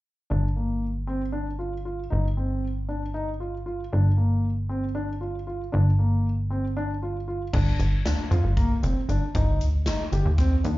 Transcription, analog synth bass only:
0, 0, Header, 1, 2, 480
1, 0, Start_track
1, 0, Key_signature, -2, "minor"
1, 0, Tempo, 516796
1, 282, Time_signature, 7, 3, 24, 8
1, 10010, End_track
2, 0, Start_track
2, 0, Title_t, "Analog synth bass"
2, 0, Program_c, 0, 38
2, 288, Note_on_c, 0, 31, 75
2, 1932, Note_off_c, 0, 31, 0
2, 1971, Note_on_c, 0, 31, 72
2, 3614, Note_off_c, 0, 31, 0
2, 3651, Note_on_c, 0, 31, 68
2, 5294, Note_off_c, 0, 31, 0
2, 5329, Note_on_c, 0, 31, 81
2, 6972, Note_off_c, 0, 31, 0
2, 7003, Note_on_c, 0, 31, 101
2, 7196, Note_off_c, 0, 31, 0
2, 7241, Note_on_c, 0, 31, 77
2, 7472, Note_on_c, 0, 38, 83
2, 7486, Note_off_c, 0, 31, 0
2, 7573, Note_off_c, 0, 38, 0
2, 7719, Note_on_c, 0, 41, 79
2, 7817, Note_off_c, 0, 41, 0
2, 7838, Note_on_c, 0, 31, 70
2, 8131, Note_off_c, 0, 31, 0
2, 8202, Note_on_c, 0, 29, 106
2, 8299, Note_off_c, 0, 29, 0
2, 8440, Note_on_c, 0, 31, 79
2, 8538, Note_off_c, 0, 31, 0
2, 8688, Note_on_c, 0, 31, 100
2, 8923, Note_on_c, 0, 38, 80
2, 8937, Note_off_c, 0, 31, 0
2, 9168, Note_on_c, 0, 31, 84
2, 9182, Note_off_c, 0, 38, 0
2, 9263, Note_off_c, 0, 31, 0
2, 9403, Note_on_c, 0, 31, 92
2, 9500, Note_off_c, 0, 31, 0
2, 9524, Note_on_c, 0, 39, 79
2, 9815, Note_off_c, 0, 39, 0
2, 9888, Note_on_c, 0, 39, 84
2, 10010, Note_off_c, 0, 39, 0
2, 10010, End_track
0, 0, End_of_file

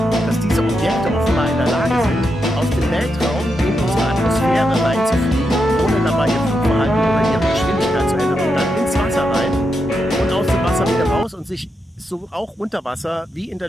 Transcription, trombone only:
0, 0, Header, 1, 2, 480
1, 0, Start_track
1, 0, Key_signature, 3, "major"
1, 0, Tempo, 383387
1, 1608, Time_signature, 4, 2, 24, 8
1, 14062, End_track
2, 0, Start_track
2, 0, Title_t, "Trombone"
2, 0, Program_c, 0, 57
2, 0, Note_on_c, 0, 57, 107
2, 381, Note_off_c, 0, 57, 0
2, 900, Note_on_c, 0, 55, 84
2, 1393, Note_on_c, 0, 57, 84
2, 1412, Note_off_c, 0, 55, 0
2, 1641, Note_on_c, 0, 62, 87
2, 1660, Note_off_c, 0, 57, 0
2, 2127, Note_on_c, 0, 64, 79
2, 2145, Note_off_c, 0, 62, 0
2, 2341, Note_off_c, 0, 64, 0
2, 2382, Note_on_c, 0, 59, 101
2, 2589, Note_off_c, 0, 59, 0
2, 4772, Note_on_c, 0, 55, 87
2, 5218, Note_off_c, 0, 55, 0
2, 5268, Note_on_c, 0, 57, 96
2, 5473, Note_off_c, 0, 57, 0
2, 5513, Note_on_c, 0, 60, 100
2, 5949, Note_off_c, 0, 60, 0
2, 5964, Note_on_c, 0, 64, 92
2, 6181, Note_off_c, 0, 64, 0
2, 6196, Note_on_c, 0, 57, 107
2, 6416, Note_off_c, 0, 57, 0
2, 6921, Note_on_c, 0, 69, 99
2, 7388, Note_on_c, 0, 66, 84
2, 7407, Note_off_c, 0, 69, 0
2, 7612, Note_off_c, 0, 66, 0
2, 7634, Note_on_c, 0, 64, 89
2, 7867, Note_on_c, 0, 61, 86
2, 7886, Note_off_c, 0, 64, 0
2, 8120, Note_on_c, 0, 59, 93
2, 8139, Note_off_c, 0, 61, 0
2, 8354, Note_on_c, 0, 57, 87
2, 8373, Note_off_c, 0, 59, 0
2, 8575, Note_off_c, 0, 57, 0
2, 8596, Note_on_c, 0, 57, 109
2, 9260, Note_off_c, 0, 57, 0
2, 9267, Note_on_c, 0, 64, 96
2, 9484, Note_on_c, 0, 66, 88
2, 9503, Note_off_c, 0, 64, 0
2, 9740, Note_on_c, 0, 69, 97
2, 9759, Note_off_c, 0, 66, 0
2, 9974, Note_on_c, 0, 68, 103
2, 9992, Note_off_c, 0, 69, 0
2, 10214, Note_off_c, 0, 68, 0
2, 10222, Note_on_c, 0, 66, 86
2, 10453, Note_on_c, 0, 61, 81
2, 10472, Note_off_c, 0, 66, 0
2, 11189, Note_off_c, 0, 61, 0
2, 11196, Note_on_c, 0, 61, 80
2, 11307, Note_off_c, 0, 61, 0
2, 11430, Note_on_c, 0, 61, 83
2, 12110, Note_off_c, 0, 61, 0
2, 13124, Note_on_c, 0, 64, 95
2, 13373, Note_on_c, 0, 66, 97
2, 13392, Note_off_c, 0, 64, 0
2, 13602, Note_on_c, 0, 69, 96
2, 13621, Note_off_c, 0, 66, 0
2, 13852, Note_on_c, 0, 68, 110
2, 13871, Note_off_c, 0, 69, 0
2, 14062, Note_off_c, 0, 68, 0
2, 14062, End_track
0, 0, End_of_file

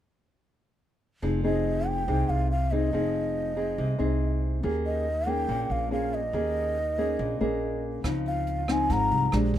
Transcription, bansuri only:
0, 0, Header, 1, 2, 480
1, 0, Start_track
1, 0, Key_signature, -4, "minor"
1, 0, Tempo, 426439
1, 1374, Time_signature, 4, 2, 24, 8
1, 10793, End_track
2, 0, Start_track
2, 0, Title_t, "Bansuri"
2, 0, Program_c, 0, 73
2, 1632, Note_on_c, 0, 75, 79
2, 2105, Note_on_c, 0, 79, 90
2, 2121, Note_off_c, 0, 75, 0
2, 2582, Note_on_c, 0, 77, 83
2, 2599, Note_off_c, 0, 79, 0
2, 2818, Note_off_c, 0, 77, 0
2, 2828, Note_on_c, 0, 77, 85
2, 3056, Note_on_c, 0, 75, 71
2, 3073, Note_off_c, 0, 77, 0
2, 4975, Note_off_c, 0, 75, 0
2, 5469, Note_on_c, 0, 75, 79
2, 5951, Note_on_c, 0, 79, 95
2, 5968, Note_off_c, 0, 75, 0
2, 6430, Note_on_c, 0, 77, 85
2, 6447, Note_off_c, 0, 79, 0
2, 6662, Note_off_c, 0, 77, 0
2, 6669, Note_on_c, 0, 77, 77
2, 6915, Note_on_c, 0, 75, 79
2, 6931, Note_off_c, 0, 77, 0
2, 8826, Note_off_c, 0, 75, 0
2, 9318, Note_on_c, 0, 77, 81
2, 9806, Note_on_c, 0, 80, 82
2, 9823, Note_off_c, 0, 77, 0
2, 10038, Note_on_c, 0, 82, 95
2, 10055, Note_off_c, 0, 80, 0
2, 10509, Note_off_c, 0, 82, 0
2, 10793, End_track
0, 0, End_of_file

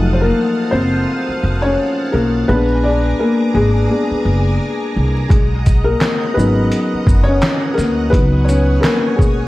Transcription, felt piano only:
0, 0, Header, 1, 2, 480
1, 0, Start_track
1, 0, Tempo, 705882
1, 1688, Time_signature, 4, 2, 24, 8
1, 6440, End_track
2, 0, Start_track
2, 0, Title_t, "Felt piano"
2, 0, Program_c, 0, 0
2, 0, Control_c, 0, 64, 127
2, 0, Note_on_c, 0, 53, 53
2, 0, Note_on_c, 0, 54, 54
2, 0, Note_on_c, 0, 57, 62
2, 0, Note_on_c, 0, 63, 62
2, 0, Note_on_c, 0, 69, 78
2, 77, Note_off_c, 0, 57, 0
2, 89, Note_on_c, 0, 72, 68
2, 142, Note_on_c, 0, 70, 95
2, 145, Note_off_c, 0, 72, 0
2, 158, Note_on_c, 0, 58, 80
2, 462, Note_off_c, 0, 70, 0
2, 470, Note_off_c, 0, 58, 0
2, 483, Note_on_c, 0, 72, 103
2, 499, Note_on_c, 0, 60, 69
2, 1085, Note_off_c, 0, 60, 0
2, 1102, Note_on_c, 0, 73, 112
2, 1117, Note_on_c, 0, 61, 72
2, 1123, Note_off_c, 0, 72, 0
2, 1430, Note_off_c, 0, 61, 0
2, 1443, Note_on_c, 0, 70, 95
2, 1456, Note_off_c, 0, 73, 0
2, 1457, Note_on_c, 0, 58, 73
2, 1663, Note_off_c, 0, 54, 0
2, 1665, Note_off_c, 0, 53, 0
2, 1668, Note_off_c, 0, 63, 0
2, 1676, Note_off_c, 0, 58, 0
2, 1687, Note_on_c, 0, 71, 95
2, 1688, Note_on_c, 0, 56, 47
2, 1693, Note_off_c, 0, 70, 0
2, 1694, Note_on_c, 0, 59, 72
2, 1697, Control_c, 0, 64, 0
2, 1697, Note_on_c, 0, 62, 54
2, 1700, Note_off_c, 0, 69, 0
2, 1831, Control_c, 0, 64, 127
2, 1911, Note_off_c, 0, 71, 0
2, 1917, Note_off_c, 0, 59, 0
2, 1927, Note_off_c, 0, 62, 0
2, 1928, Note_on_c, 0, 74, 94
2, 1937, Note_on_c, 0, 62, 75
2, 2021, Note_off_c, 0, 56, 0
2, 2156, Note_off_c, 0, 62, 0
2, 2171, Note_on_c, 0, 70, 89
2, 2175, Note_off_c, 0, 74, 0
2, 2181, Note_on_c, 0, 58, 73
2, 2398, Note_off_c, 0, 58, 0
2, 2407, Note_on_c, 0, 68, 80
2, 2417, Note_off_c, 0, 70, 0
2, 2418, Note_on_c, 0, 56, 62
2, 2642, Note_off_c, 0, 56, 0
2, 2652, Note_on_c, 0, 56, 49
2, 2654, Note_on_c, 0, 59, 44
2, 2657, Note_on_c, 0, 62, 52
2, 2866, Note_off_c, 0, 56, 0
2, 2867, Note_off_c, 0, 59, 0
2, 2869, Note_off_c, 0, 62, 0
2, 3101, Note_off_c, 0, 68, 0
2, 3598, Note_on_c, 0, 68, 77
2, 3611, Note_on_c, 0, 56, 62
2, 3616, Control_c, 0, 64, 0
2, 3748, Control_c, 0, 64, 127
2, 3962, Note_off_c, 0, 56, 0
2, 3974, Note_on_c, 0, 70, 106
2, 3993, Note_off_c, 0, 68, 0
2, 3996, Note_on_c, 0, 58, 71
2, 4309, Note_off_c, 0, 58, 0
2, 4312, Note_on_c, 0, 71, 94
2, 4325, Note_on_c, 0, 54, 51
2, 4331, Note_on_c, 0, 61, 42
2, 4332, Note_off_c, 0, 70, 0
2, 4334, Note_on_c, 0, 63, 61
2, 4335, Note_on_c, 0, 59, 74
2, 4920, Note_on_c, 0, 73, 115
2, 4923, Note_off_c, 0, 59, 0
2, 4943, Note_off_c, 0, 61, 0
2, 4953, Note_on_c, 0, 61, 75
2, 4957, Note_off_c, 0, 71, 0
2, 5250, Note_off_c, 0, 73, 0
2, 5263, Note_on_c, 0, 70, 97
2, 5268, Note_off_c, 0, 61, 0
2, 5296, Note_on_c, 0, 58, 75
2, 5500, Note_off_c, 0, 54, 0
2, 5504, Note_off_c, 0, 63, 0
2, 5509, Note_on_c, 0, 71, 94
2, 5516, Note_off_c, 0, 58, 0
2, 5523, Note_off_c, 0, 70, 0
2, 5527, Note_on_c, 0, 54, 54
2, 5531, Note_on_c, 0, 59, 73
2, 5535, Note_on_c, 0, 63, 56
2, 5537, Control_c, 0, 64, 0
2, 5639, Control_c, 0, 64, 127
2, 5741, Note_off_c, 0, 71, 0
2, 5743, Note_on_c, 0, 73, 94
2, 5757, Note_off_c, 0, 59, 0
2, 5775, Note_on_c, 0, 61, 71
2, 5987, Note_on_c, 0, 70, 89
2, 5995, Note_off_c, 0, 61, 0
2, 6003, Note_off_c, 0, 73, 0
2, 6016, Note_on_c, 0, 58, 74
2, 6229, Note_on_c, 0, 68, 86
2, 6235, Note_off_c, 0, 58, 0
2, 6245, Note_off_c, 0, 70, 0
2, 6254, Note_on_c, 0, 56, 57
2, 6440, Note_off_c, 0, 54, 0
2, 6440, Note_off_c, 0, 56, 0
2, 6440, Note_off_c, 0, 63, 0
2, 6440, Note_off_c, 0, 68, 0
2, 6440, End_track
0, 0, End_of_file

